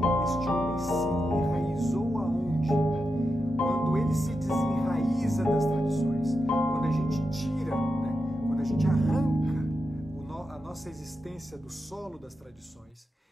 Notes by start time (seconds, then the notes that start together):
0.03 A#1 C5 F5 G#5 C6
0.26 C4
0.47 F3 D5 G5 A#5 D6
0.69 C4
0.88 F3 A#4 D#5 G5 A#5
1.10 F2
1.31 G#1 G#4 D5 F5 G#5
1.54 C4
1.77 A#3
2.01 C4
2.23 A#3
2.47 D#2
2.68 G#1 G#4 D5 F5 G#5
2.93 C4
3.14 A#3
3.39 C4
3.59 A#3 C5 F5 G#5 C6
3.82 D#2
4.06 G#1
4.27 C4
4.49 A#3 C#5 G5 A#5 C#6
4.75 C4
4.98 A#3
5.22 G#2
5.45 G#1 G#4 D5 F5 G#5
5.70 C4
5.96 A#3
6.23 C4
6.49 A#3 C5 F5 G#5 C6
6.79 D#2
7.09 G#1
7.40 C4
7.71 A#3 C#5 G5 A#5 C#6
8.05 C4
8.41 A#3
8.70 G#1
8.76 D#2 G#2
8.83 G#3
8.89 A#3
8.96 C4
9.03 D#4
9.08 G#5